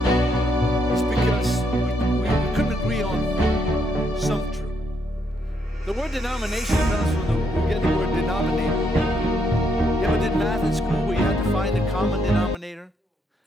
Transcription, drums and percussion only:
0, 0, Header, 1, 2, 480
1, 0, Start_track
1, 0, Tempo, 555556
1, 54, Time_signature, 4, 2, 24, 8
1, 10841, End_track
2, 0, Start_track
2, 0, Title_t, "Taiko and cinematic ensemble drums"
2, 50, Note_on_c, 9, 41, 93
2, 137, Note_off_c, 9, 41, 0
2, 529, Note_on_c, 9, 45, 66
2, 615, Note_off_c, 9, 45, 0
2, 1972, Note_on_c, 9, 41, 94
2, 2058, Note_off_c, 9, 41, 0
2, 2453, Note_on_c, 9, 45, 68
2, 2539, Note_off_c, 9, 45, 0
2, 5813, Note_on_c, 9, 41, 107
2, 5899, Note_off_c, 9, 41, 0
2, 6293, Note_on_c, 9, 45, 73
2, 6379, Note_off_c, 9, 45, 0
2, 7735, Note_on_c, 9, 41, 108
2, 7822, Note_off_c, 9, 41, 0
2, 8218, Note_on_c, 9, 45, 75
2, 8305, Note_off_c, 9, 45, 0
2, 9654, Note_on_c, 9, 41, 97
2, 9740, Note_off_c, 9, 41, 0
2, 10135, Note_on_c, 9, 45, 68
2, 10221, Note_off_c, 9, 45, 0
2, 10841, End_track
0, 0, End_of_file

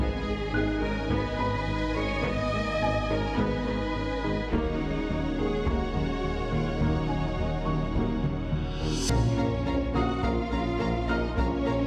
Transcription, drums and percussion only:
0, 0, Header, 1, 2, 480
1, 0, Start_track
1, 0, Tempo, 571429
1, 1886, Time_signature, 4, 2, 24, 8
1, 9967, End_track
2, 0, Start_track
2, 0, Title_t, "Taiko and cinematic ensemble drums"
2, 921, Note_on_c, 9, 41, 70
2, 1005, Note_off_c, 9, 41, 0
2, 1881, Note_on_c, 9, 41, 86
2, 1965, Note_off_c, 9, 41, 0
2, 2840, Note_on_c, 9, 41, 77
2, 2924, Note_off_c, 9, 41, 0
2, 3803, Note_on_c, 9, 41, 89
2, 3887, Note_off_c, 9, 41, 0
2, 4762, Note_on_c, 9, 41, 78
2, 4846, Note_off_c, 9, 41, 0
2, 5720, Note_on_c, 9, 41, 84
2, 5804, Note_off_c, 9, 41, 0
2, 6678, Note_on_c, 9, 41, 75
2, 6762, Note_off_c, 9, 41, 0
2, 6915, Note_on_c, 9, 47, 78
2, 6999, Note_off_c, 9, 47, 0
2, 7157, Note_on_c, 9, 47, 71
2, 7241, Note_off_c, 9, 47, 0
2, 7398, Note_on_c, 9, 43, 75
2, 7482, Note_off_c, 9, 43, 0
2, 7640, Note_on_c, 9, 41, 99
2, 7724, Note_off_c, 9, 41, 0
2, 8362, Note_on_c, 9, 47, 44
2, 8446, Note_off_c, 9, 47, 0
2, 8597, Note_on_c, 9, 41, 80
2, 8681, Note_off_c, 9, 41, 0
2, 9557, Note_on_c, 9, 41, 93
2, 9641, Note_off_c, 9, 41, 0
2, 9967, End_track
0, 0, End_of_file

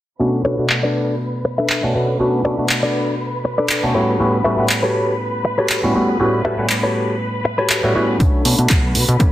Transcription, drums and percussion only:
0, 0, Header, 1, 2, 480
1, 0, Start_track
1, 0, Key_signature, 2, "minor"
1, 0, Tempo, 500000
1, 193, Time_signature, 4, 2, 24, 8
1, 8940, End_track
2, 0, Start_track
2, 0, Title_t, "Drums"
2, 669, Note_on_c, 9, 39, 111
2, 765, Note_off_c, 9, 39, 0
2, 1629, Note_on_c, 9, 39, 110
2, 1725, Note_off_c, 9, 39, 0
2, 2587, Note_on_c, 9, 39, 113
2, 2683, Note_off_c, 9, 39, 0
2, 3547, Note_on_c, 9, 39, 112
2, 3643, Note_off_c, 9, 39, 0
2, 4507, Note_on_c, 9, 39, 109
2, 4603, Note_off_c, 9, 39, 0
2, 5467, Note_on_c, 9, 39, 111
2, 5563, Note_off_c, 9, 39, 0
2, 6428, Note_on_c, 9, 39, 107
2, 6524, Note_off_c, 9, 39, 0
2, 7389, Note_on_c, 9, 39, 107
2, 7485, Note_off_c, 9, 39, 0
2, 7873, Note_on_c, 9, 36, 110
2, 7873, Note_on_c, 9, 42, 67
2, 7969, Note_off_c, 9, 36, 0
2, 7969, Note_off_c, 9, 42, 0
2, 7997, Note_on_c, 9, 54, 31
2, 8093, Note_off_c, 9, 54, 0
2, 8113, Note_on_c, 9, 46, 98
2, 8209, Note_off_c, 9, 46, 0
2, 8242, Note_on_c, 9, 42, 53
2, 8338, Note_off_c, 9, 42, 0
2, 8348, Note_on_c, 9, 39, 115
2, 8353, Note_on_c, 9, 36, 114
2, 8353, Note_on_c, 9, 42, 64
2, 8444, Note_off_c, 9, 39, 0
2, 8449, Note_off_c, 9, 36, 0
2, 8449, Note_off_c, 9, 42, 0
2, 8592, Note_on_c, 9, 46, 93
2, 8688, Note_off_c, 9, 46, 0
2, 8723, Note_on_c, 9, 42, 51
2, 8819, Note_off_c, 9, 42, 0
2, 8832, Note_on_c, 9, 36, 111
2, 8832, Note_on_c, 9, 42, 64
2, 8928, Note_off_c, 9, 36, 0
2, 8928, Note_off_c, 9, 42, 0
2, 8940, End_track
0, 0, End_of_file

